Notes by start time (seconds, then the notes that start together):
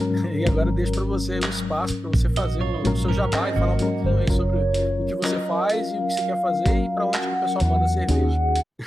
Already playing: G#2
0.00 F#3 C#4 A#4
0.45 G#1 G#2 F#3 C#4 A#4, kick, closed hi-hat
0.93 closed hi-hat
1.41 clap, closed hi-hat
1.89 muted fingered electric bass stroke, closed hi-hat
2.13 A#1, kick
2.36 F#4 D#5, closed hi-hat
2.61 F4 C#5
2.84 A#1 G#2 F#3 C#4 A#4, closed hi-hat
3.08 C#4 A#4
3.32 C4 G#4 D#5, muted fingered electric bass stroke, clap, closed hi-hat
3.56 G#1 A#3 F#4
3.79 G#2 F#3 C#4 A#4, closed hi-hat
4.04 G1 C5
4.27 F#1 F#3 C#4 F4 A#4 C#5, kick, closed hi-hat
4.74 closed hi-hat
5.22 F#3 C#4 F4 A#4 D#5, clap, closed hi-hat
5.69 F5, closed hi-hat
6.17 closed hi-hat
6.65 F#3 C#4 F#4 A#4, kick, closed hi-hat
7.13 F#5, clap, closed hi-hat
7.60 E2, closed hi-hat
8.07 D#2 D#3 C#4 D#4 F#4 G#4 F#5, closed hi-hat
8.55 closed hi-hat